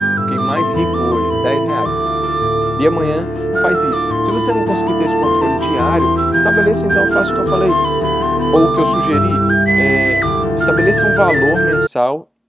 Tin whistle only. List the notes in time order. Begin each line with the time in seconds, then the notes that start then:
Already playing: G6
0.17 E6
0.38 D6
0.55 C6
0.75 B5
0.94 D6
1.12 C6
1.30 B5
1.67 C6
1.86 D6
3.55 F6
3.75 E6
3.93 D6
4.11 C6
4.31 B5
4.50 A5
4.67 A5
4.88 B5
5.07 A5
5.23 C6
5.42 A5
5.61 B5
5.79 C6
5.98 C6
6.17 E6
6.33 G6
6.90 G6
7.11 F6
7.23 F6
7.28 E6
7.47 D6
7.68 C6
7.85 B5
8.03 B5
8.22 C6
8.40 B5
8.56 D6
8.77 C6
8.93 D6
9.12 E6
9.31 E6
9.50 G6
9.67 B6
10.22 D6
10.61 F6
10.78 A6
10.98 G6
11.17 F6
11.29 B6
11.34 A6
11.55 G6
11.73 F6